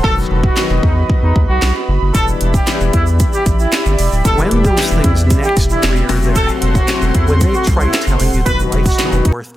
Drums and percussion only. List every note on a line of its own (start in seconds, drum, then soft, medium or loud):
0.04 kick loud
0.43 kick loud
0.57 snare medium
0.57 clap loud
0.83 kick medium
1.10 kick loud
1.36 kick loud
1.62 snare loud
1.62 clap loud
2.15 kick loud
2.15 closed hi-hat medium
2.15 shaker medium
2.28 shaker medium
2.41 closed hi-hat medium
2.54 kick loud
2.54 shaker soft
2.67 snare medium
2.67 clap loud
2.67 closed hi-hat loud
2.67 shaker medium
2.80 shaker soft
2.93 kick loud
2.93 closed hi-hat medium
3.07 shaker soft
3.20 kick loud
3.20 closed hi-hat medium
3.20 shaker medium
3.33 shaker medium
3.46 kick loud
3.46 closed hi-hat medium
3.46 shaker medium
3.59 shaker soft
3.72 snare loud
3.72 clap loud
3.72 closed hi-hat medium
3.72 shaker medium
3.86 shaker medium
3.99 open hi-hat medium
3.99 shaker medium
4.12 shaker soft
4.25 kick loud
4.25 closed hi-hat loud
4.25 shaker medium
4.38 shaker medium
4.51 closed hi-hat medium
4.65 kick loud
4.65 shaker medium
4.78 snare medium
4.78 clap loud
4.78 closed hi-hat loud
4.78 shaker medium
4.91 shaker soft
5.04 kick medium
5.04 closed hi-hat medium
5.17 shaker medium
5.30 kick loud
5.30 closed hi-hat medium
5.30 shaker medium
5.44 shaker medium
5.57 kick loud
5.57 closed hi-hat medium
5.57 shaker medium
5.70 shaker soft
5.83 snare loud
5.83 clap loud
5.83 closed hi-hat medium
5.83 shaker medium
5.96 shaker soft
6.09 open hi-hat medium
6.09 shaker medium
6.22 shaker medium
6.36 kick loud
6.36 closed hi-hat medium
6.36 shaker medium
6.48 shaker medium
6.62 closed hi-hat medium
6.75 kick loud
6.75 shaker medium
6.88 snare medium
6.88 clap loud
6.88 closed hi-hat loud
6.88 shaker medium
7.01 shaker soft
7.15 kick medium
7.15 closed hi-hat medium
7.28 shaker medium
7.41 kick loud
7.41 closed hi-hat loud
7.41 shaker medium
7.54 shaker medium
7.67 kick loud
7.67 closed hi-hat medium
7.67 shaker medium
7.80 shaker soft
7.93 snare loud
7.93 clap loud
7.93 closed hi-hat medium
7.93 shaker medium
8.07 shaker medium
8.20 open hi-hat medium
8.20 shaker medium
8.33 shaker medium
8.46 kick loud
8.46 closed hi-hat loud
8.46 shaker medium
8.59 shaker medium
8.72 closed hi-hat medium
8.86 kick loud
8.86 closed hi-hat medium
8.86 shaker medium
8.99 snare medium
8.99 clap loud
8.99 closed hi-hat loud
8.99 shaker medium
9.12 shaker soft
9.25 kick medium
9.25 closed hi-hat medium